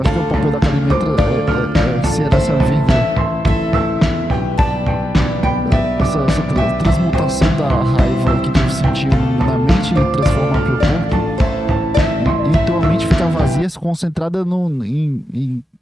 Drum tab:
SD |--o---o-|--o---o-|--o---o-|--o---o-|
FT |oooooooo|oooooooo|oooooooo|oooooooo|
BD |o-o-o-o-|o-o-o-o-|o-o-o-o-|o-o-o-o-|

SD |--o---o-|--o---o-|
FT |oooooooo|oooooooo|
BD |o-o-o-o-|o-o-o-o-|